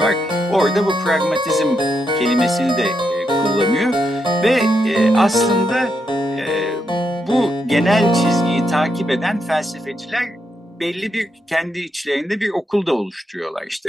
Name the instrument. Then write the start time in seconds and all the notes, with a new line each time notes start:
harpsichord
0.00 D#3 F#5
0.29 F3 F5
0.59 F#3 D#5
0.90 C#5
1.06 A#4
1.20 C5
1.36 C#5
1.48 D#3 C5
1.79 C#3 G#5
2.07 D#3 F#5
2.25 D#5
2.38 F3 F5
2.69 D#5
2.85 C#5
2.99 C5
3.28 C#3 A#4
3.45 D#5
3.59 D#3 F#5
3.92 C#3 F5
4.25 F3 D#5
4.59 A3 C#5
4.95 A2 C5
5.16 A4
5.33 A#2 A#4
5.41 G#4
5.50 A#4
5.69 C3
6.08 C#3
6.47 D#3
6.88 F3
7.30 C#3
7.70 A#1
7.81 F2
7.92 F3
8.02 A#3
8.13 C#4
8.25 F4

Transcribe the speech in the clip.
var. Orada bu pragmatizm kelimesini de e, kullanıyor ve e, aslında e, bu genel çizgiyi takip eden felsefeciler belli bir kendi içlerinde bir okul da oluşturuyorlar. İşte